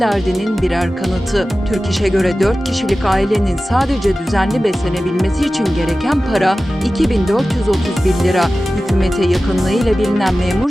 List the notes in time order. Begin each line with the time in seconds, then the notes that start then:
Already playing: C#4 F4 A#4 F5
0.12 C#4, kick, snare, closed hi-hat
0.23 A#3
0.35 F3, closed hi-hat
0.47 F5
0.58 F1 C4 G4 F5, kick, closed hi-hat
0.70 G4
0.81 F2, closed hi-hat
1.04 F1 F3 A#3, kick, snare, closed hi-hat
1.16 F2 F5
1.27 F1 G4, closed hi-hat
1.39 C4
1.50 G#3, kick, closed hi-hat
1.62 F1
1.74 F5, closed hi-hat
1.85 F2
1.96 F1 G3 C4, kick, snare, closed hi-hat
2.08 G#3
2.20 G1 F3, closed hi-hat
2.31 F5
2.43 F1 C4 F5, kick, closed hi-hat
2.54 G4
2.66 F2, closed hi-hat
2.89 F1 F3, kick, snare, closed hi-hat
3.00 F2 F5
3.12 F1 G4, closed hi-hat
3.23 C4
3.35 G#3, kick, closed hi-hat
3.47 F1
3.58 F5, closed hi-hat
3.70 F2
3.81 F1 C4, kick, snare, closed hi-hat
3.93 G#3
4.04 F1 F3, closed hi-hat
4.16 F5
4.27 D#2 A#3 D#4 A#4 D#5 G5, kick, closed hi-hat
4.39 G4
4.50 D#3 A#3, closed hi-hat
4.73 D#2 D#3 F4, kick, snare, closed hi-hat
4.85 D#3 D#5
4.96 D#2 F4 G4, closed hi-hat
5.08 A#3
5.19 G3 D#4, kick, closed hi-hat
5.31 D#2
5.43 D#5, closed hi-hat
5.54 D#3
5.66 D#2 A#3 D#4, kick, snare, closed hi-hat
5.77 G3
5.89 C#2 D#3, closed hi-hat
6.00 D#5
6.12 D#2 C4 D#5, kick, closed hi-hat
6.23 G4
6.35 D#3 A#3, closed hi-hat
6.51 G#3
6.58 D#2 D#3 G3, kick, snare, closed hi-hat
6.70 D#3 D#5
6.81 D#2 G4, closed hi-hat
6.93 A#3
7.04 G3, kick, snare, closed hi-hat
7.16 D#2, snare
7.27 D#5, closed hi-hat
7.39 D#3, snare
7.50 D#2 A#3, kick, snare, closed hi-hat
7.62 G3
7.73 D#2 D#3, snare, closed hi-hat
7.85 D#5, snare
7.97 F1 F3 G#3 C4 G4 F5, kick, closed hi-hat, crash
8.08 G4
8.20 F2 C4 G4, closed hi-hat
8.31 G#3
8.43 F1, kick, snare, clap, closed hi-hat
8.54 F2 F5
8.66 F1 G4, closed hi-hat
8.77 C4
8.89 F4, kick, closed hi-hat
9.00 F1 F3
9.12 F5, closed hi-hat
9.23 F2 G4
9.35 F1 C#4, kick, snare, clap, closed hi-hat
9.47 G#3
9.58 G1 F3 C4, open hi-hat
9.81 F1 F5, kick, closed hi-hat
9.93 G4
10.04 F2 C4, closed hi-hat
10.16 G#3
10.27 F1, kick, snare, clap, closed hi-hat
10.39 F2 F5
10.51 F1 G4, closed hi-hat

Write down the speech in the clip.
derdinin birer kanıtı. Türk İş'e göre 4 kişilik ailenin sadece düzenli beslenebilmesi için gereken para 2431 lira. Hükümete yakınlığıyla bilinen Memur